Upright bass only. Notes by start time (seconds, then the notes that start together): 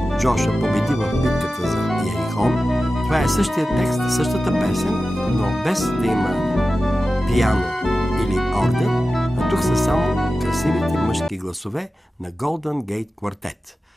Already playing: F#1
0.35 A1
1.12 E1
1.64 A1
2.41 B1
3.19 F#1
3.70 B1
4.49 F#1
5.27 B1
5.78 F#1
6.55 F#1
7.32 C2
7.84 F#1
8.61 B1
9.38 F#1
9.63 B1
9.89 F#1
10.66 E2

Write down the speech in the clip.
Джоша победи в битката за Ерихон. Това е същия текст, същата песен, но без да има пиано или орган, а тук са само красивите мъжки гласове на Golden Gate Quartet.